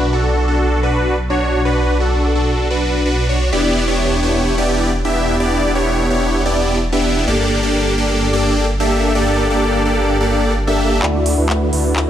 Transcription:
0.00 3.50 B1 medium
0.13 0.45 D4 medium
0.13 0.45 F#4 medium
0.13 0.45 A4 medium
0.48 0.80 D4 medium
0.48 0.80 F#4 medium
0.48 0.80 A4 medium
0.83 1.15 D4 medium
0.83 1.15 F#4 medium
0.83 1.15 B4 medium
1.30 1.62 D4 medium
1.30 1.62 F#4 medium
1.30 1.62 C#5 loud
1.65 1.97 D4 loud
1.65 1.97 F#4 medium
1.65 1.97 B4 loud
2.00 2.33 D4 medium
2.00 2.33 F#4 medium
2.00 2.33 A4 medium
2.35 2.68 D4 medium
2.35 2.68 F#4 medium
2.35 2.68 A4 medium
2.70 3.03 D4 medium
2.70 3.03 F#4 medium
2.70 3.03 B4 loud
3.05 3.26 D4 medium
3.05 3.26 F#4 medium
3.05 3.26 B4 medium
3.29 3.50 D4 medium
3.29 3.50 F#4 medium
3.29 3.50 C#5 medium
3.52 7.25 E1 medium
3.52 3.85 B3 medium
3.52 3.85 D4 medium
3.52 3.85 E4 medium
3.52 3.85 G4 medium
3.52 3.85 D5 loud
3.88 4.20 B3 medium
3.88 4.20 D4 medium
3.88 4.20 E4 medium
3.88 4.20 G4 medium
3.88 4.20 C#5 medium
4.23 4.55 B3 medium
4.23 4.55 D4 medium
4.23 4.55 E4 medium
4.23 4.55 G4 medium
4.23 4.55 C#5 medium
4.58 4.90 B3 medium
4.58 4.90 D4 medium
4.58 4.90 E4 medium
4.58 4.90 G4 medium
4.58 4.90 D5 medium
5.05 5.37 B3 medium
5.05 5.37 D4 medium
5.05 5.37 E4 medium
5.05 5.37 G4 medium
5.05 5.37 E5 loud
5.40 5.72 B3 loud
5.40 5.72 D4 medium
5.40 5.72 E4 medium
5.40 5.72 G4 medium
5.40 5.72 D5 loud
5.75 6.08 B3 medium
5.75 6.08 D4 medium
5.75 6.08 E4 medium
5.75 6.08 G4 medium
5.75 6.08 C#5 medium
6.10 6.43 B3 medium
6.10 6.43 D4 medium
6.10 6.43 E4 medium
6.10 6.43 G4 medium
6.10 6.43 C#5 medium
6.46 6.78 B3 medium
6.46 6.78 D4 medium
6.46 6.78 E4 medium
6.46 6.78 G4 medium
6.46 6.78 D5 loud
6.92 7.25 B3 medium
6.92 7.25 D4 medium
6.92 7.25 E4 medium
6.92 7.25 G4 medium
6.92 7.25 E5 loud
7.28 11.00 G1 medium
7.28 7.60 A#3 loud
7.28 7.60 D4 medium
7.28 7.60 G4 medium
7.28 7.60 A4 medium
7.28 7.60 D5 loud
7.63 7.95 A#3 medium
7.63 7.95 D4 medium
7.63 7.95 G4 medium
7.63 7.95 A4 medium
7.63 7.95 D5 medium
7.98 8.30 A#3 medium
7.98 8.30 D4 medium
7.98 8.30 G4 medium
7.98 8.30 A4 medium
7.98 8.30 D5 medium
8.33 8.65 A#3 medium
8.33 8.65 D4 medium
8.33 8.65 G4 medium
8.33 8.65 A4 medium
8.33 8.65 D5 loud
8.80 9.12 A#3 loud
8.80 9.12 D4 medium
8.80 9.12 G4 medium
8.80 9.12 A4 medium
8.80 9.12 E5 loud
9.15 9.47 A#3 loud
9.15 9.47 D4 medium
9.15 9.47 G4 medium
9.15 9.47 A4 medium
9.15 9.47 D5 loud
9.50 9.83 A#3 medium
9.50 9.83 D4 medium
9.50 9.83 G4 medium
9.50 9.83 A4 medium
9.50 9.83 D5 medium
9.85 10.18 A#3 medium
9.85 10.18 D4 medium
9.85 10.18 G4 medium
9.85 10.18 A4 medium
9.85 10.18 D5 medium
10.20 10.53 A#3 medium
10.20 10.53 D4 medium
10.20 10.53 G4 medium
10.20 10.53 A4 medium
10.20 10.53 D5 loud
10.67 11.00 A#3 medium
10.67 11.00 D4 medium
10.67 11.00 G4 medium
10.67 11.00 A4 medium
10.67 11.00 E5 loud
11.02 11.35 D2 medium
11.02 11.35 A3 loud
11.02 11.35 D4 medium
11.02 11.35 E4 medium
11.02 11.35 F#4 medium
11.02 11.35 D5 loud
11.02 clap soft
11.26 open hi-hat loud
11.37 11.71 D2 loud
11.37 11.70 A3 medium
11.37 11.70 D4 medium
11.37 11.70 E4 medium
11.37 11.70 F#4 medium
11.37 11.70 B4 medium
11.49 clap soft
11.73 12.06 D2 loud
11.73 12.05 A3 medium
11.73 12.05 D4 medium
11.73 12.05 E4 medium
11.73 12.05 F#4 medium
11.73 12.05 B4 medium
11.73 open hi-hat medium
11.96 clap soft

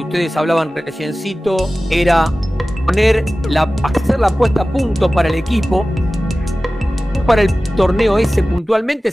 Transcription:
0.00 1.55 D#3 medium
0.00 1.55 A3 medium
0.00 1.56 C#4 medium
0.00 1.55 F#4 medium
0.58 claves medium
1.59 2.78 F#1 loud
1.59 8.58 E3 medium
1.59 8.58 A3 medium
1.59 8.58 C#4 medium
1.59 8.58 F#4 medium
1.59 closed hi-hat medium
1.59 crash loud
1.59 claves medium
1.76 closed hi-hat soft
2.09 cabasa medium
2.09 claves medium
2.26 kick loud
2.26 closed hi-hat medium
2.43 claves medium
2.60 kick loud
2.60 cross-stick loud
2.68 closed hi-hat medium
2.77 5.25 C#2 loud
2.77 claves medium
2.94 closed hi-hat medium
3.02 kick loud
3.27 kick loud
3.27 cabasa medium
3.27 claves medium
3.44 closed hi-hat soft
3.44 high tom medium
3.61 claves medium
3.78 kick loud
3.78 closed hi-hat medium
3.95 cross-stick loud
3.95 cabasa medium
3.95 claves medium
4.12 kick loud
4.28 closed hi-hat medium
4.45 kick loud
4.45 closed hi-hat soft
4.45 claves medium
4.79 kick loud
4.79 cabasa medium
4.79 claves medium
4.96 closed hi-hat medium
5.13 claves medium
5.30 kick loud
5.30 cross-stick loud
5.46 5.93 C#2 loud
5.46 closed hi-hat medium
5.63 kick loud
5.63 closed hi-hat medium
5.63 claves medium
5.97 6.32 F#1 medium
5.97 kick loud
5.97 claves medium
6.14 closed hi-hat soft
6.31 6.77 E1 loud
6.31 kick loud
6.31 closed hi-hat medium
6.31 claves medium
6.48 closed hi-hat medium
6.48 cabasa medium
6.64 cross-stick loud
6.81 6.95 F#1 medium
6.81 kick loud
6.81 claves medium
6.98 8.18 F#1 loud
6.98 closed hi-hat medium
7.15 kick loud
7.15 closed hi-hat soft
7.15 claves soft
7.49 kick loud
7.49 cabasa medium
7.49 claves medium
7.66 closed hi-hat medium
7.82 kick loud
7.99 cross-stick loud
7.99 claves medium
8.16 8.58 C#2 loud
8.24 closed hi-hat medium
8.33 kick loud
8.33 closed hi-hat medium
8.33 claves soft

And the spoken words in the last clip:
ustedes hablaban reciencito era poner la, hacer la puesta a punto para el equipo, no para el torneo ese puntualmente,